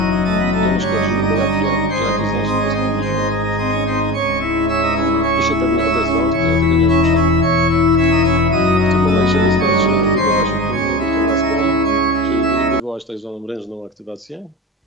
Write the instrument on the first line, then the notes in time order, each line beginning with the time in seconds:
pipe organ
Already playing: F#1 F#2
0.11 D#4
0.25 A3 D#5
0.39 B3
0.52 A3 D#4
0.80 G1 G2 C#5
0.94 D#4
1.07 D#4
1.22 D#4
1.35 C#4 D#5
1.48 D#4
1.62 C#4 D#4
1.90 G#1 G#2 C5
2.03 D#4
2.18 D#4
2.32 D#4
2.46 C4 D#5
2.60 C#4
2.74 C4 D#4
3.02 D#3 C5
3.16 D#4
3.31 D#4
3.44 D#4
3.58 C4 D#5
3.73 C#4
3.86 C4 D#4
4.14 C#1 C#2 C#5
4.41 E4
4.69 C#4 E5
4.83 D#4
4.96 C#4 E4
5.23 G#2 C#5
5.50 E4
5.78 C#4 E5
5.92 D#4
6.06 C#4 E4
6.34 E1 E2 C#5
6.61 E4
6.88 C#4 E5
7.03 D#4
7.15 C#4 E4
7.42 E1 E2 C#5
7.70 E4
7.97 C#4 E5
8.11 D#4
8.24 C#4 E4
8.51 F#1 F#2 D#5
8.65 D#4
8.79 D#4
8.94 D#4
9.07 A3 D#5
9.20 B3
9.32 A3 D#4
9.60 G1 G2 C#5
9.74 D#4
9.88 D#4
10.03 D#4
10.16 G#1 G#2 C5
10.30 D#4
10.45 D#4
10.59 D#4
10.73 C#2 C#3 C#5
11.00 E4
11.28 C#4 E5
11.43 D#4
11.57 C#4 E4
11.85 G#3 C#5
12.14 E4
12.42 C#4 E5
12.56 D#4
12.70 C#4 E4